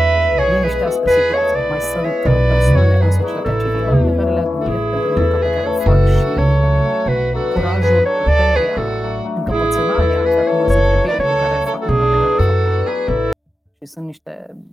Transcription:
Already playing: E2 B4 E5
0.13 G#3 B3 E4 G#4
0.36 B1 G#4 C#5
0.62 G#3 B3 E4 G#4 B4
0.84 G#3 B3 E4 F#4 G#4 A4
1.06 E2 G#4 B4
1.34 G#3 B3 E4 G#4 A4 C#5
1.56 B1 B4 D5
1.81 G#3 B3 E4 G#4
2.04 G#3 B3 E4 G#4 C#5 E5
2.25 B1 B4 D5
2.53 F#3 B3 D4 F#4
2.75 F#2 F#4 C#5
3.00 F#3 B3 D4 F#4 G#4 B4
3.22 F#3 B3 D4 F#4 G#4
3.26 E4
3.45 A1 E4 A4
3.73 E3 A3 C#4 E4
3.96 E2
4.22 E3 A3 C#4 E4
4.44 E3 A3 C#4 E4
4.60 F#4 A4
4.66 A1 E4 G#4
4.94 E3 A3 C#4 E4
5.17 E2 E4 A4
5.42 E3 A3 C#4 E4 G#4 B4
5.64 E3 A3 C#4 E4 A4 C#5
5.79 G#4 B4
5.86 F#1 F#4 A4
6.15 F#3 A3 C#4 F#4
6.37 C#2 A4 C#5
6.62 F#3 A3 C#4 F#4
6.84 F#3 A3 C#4 F#4
7.06 B1 F#4 B4
7.33 F#3 B3 D4 F#4 A4
7.56 F#2 F#4 B4
7.82 F#3 B3 D4 F#4 G#4 B4
8.03 F#3 B3 D4 F#4 A4 C#5
8.26 D2 A4 D5
8.54 F#3 A3 D4 F#4 G#4 B4
8.77 A1 F#4 A4
9.03 F#3 A3 D4 F#4
9.24 F#3 A3 D4 F#4
9.47 A1 E4 G#4
9.75 E3 A3 C#4 E4
9.98 E2 A4
10.02 E4
10.22 E3 A3 C#4 E4 B4
10.26 G#4
10.46 E3 A3 C#4 E4 A4 C#5
10.68 F#1 A4 C#5
10.95 F#3 A3 C#4 F#4
11.08 B4 D5
11.19 C#2 A4 C#5
11.43 F#3 A3 C#4 F#4
11.65 F#3 A3 C#4 F#4 A4 C#5
11.82 F#4 A4
11.89 B1 D4 G#4
12.15 F#3 B3 D4 F#4
12.39 F#2 F#4 A4
12.64 F#3 B3 D4 F#4
12.86 F#3 B3 D4 F#4 G#4 B4
13.08 A1 E4 A4

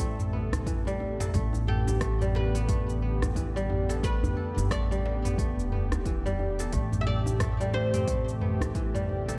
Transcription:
Already playing: A1 C3 E3 G3 A3 C4 E4 A4
0.00 A3, shaker
0.19 mid tom, shaker
0.32 B3, djembe tone
0.53 cross-stick, open hi-hat, djembe bass, shaker
0.66 E3, kick, mid tom, open hi-hat, shaker
0.85 G3, djembe tone, shaker
1.00 djembe tone
1.20 A4, mid tom, open hi-hat, djembe slap, shaker
1.33 A1 D3 A3 B3 G4, kick, open hi-hat, shaker
1.53 djembe tone, shaker
1.67 G4 A4, mid tom, djembe slap
1.87 djembe tone, shaker
2.01 A3, kick, cross-stick, open hi-hat, shaker
2.21 G3, mid tom, shaker
2.35 B4, djembe slap
2.55 B3, open hi-hat, shaker
2.69 A3, kick, mid tom, open hi-hat, shaker
2.89 shaker
3.02 B3
3.22 cross-stick, mid tom, open hi-hat, djembe bass, shaker
3.36 E3, kick, open hi-hat, shaker
3.56 G3, shaker
3.70 mid tom, djembe tone
3.89 A4, open hi-hat, djembe slap, shaker
4.03 A3 B4, kick, open hi-hat, shaker
4.23 mid tom, djembe tone, djembe bass, shaker
4.37 A4, djembe slap
4.57 G1, djembe tone, shaker
4.71 A1 A3 D5, kick, cross-stick, mid tom, open hi-hat, shaker
4.91 G3, shaker
5.06 djembe slap
5.25 B3, mid tom, open hi-hat, shaker
5.38 A3, kick, open hi-hat, shaker
5.58 E1, shaker
5.72 B3, mid tom, djembe tone
5.92 cross-stick, open hi-hat, djembe bass, shaker
6.05 E3, kick, open hi-hat, shaker
6.26 G3, mid tom, djembe tone, shaker
6.39 djembe tone
6.59 A4, open hi-hat, djembe slap, shaker
6.72 A1 C3 A3, kick, open hi-hat, shaker
6.92 mid tom, djembe tone, shaker
7.01 E5
7.06 A4 D5, djembe slap
7.26 djembe tone, shaker
7.40 A3, kick, cross-stick, mid tom, open hi-hat, shaker
7.60 G3, shaker
7.74 C5, djembe slap
7.94 C4, mid tom, open hi-hat, shaker
8.08 A3, kick, open hi-hat, shaker
8.29 shaker
8.41 B3, mid tom
8.61 cross-stick, open hi-hat, djembe bass, shaker
8.75 E3, kick, open hi-hat, shaker
8.95 G3, mid tom, shaker
9.09 djembe tone
9.28 A4, open hi-hat, djembe slap, shaker

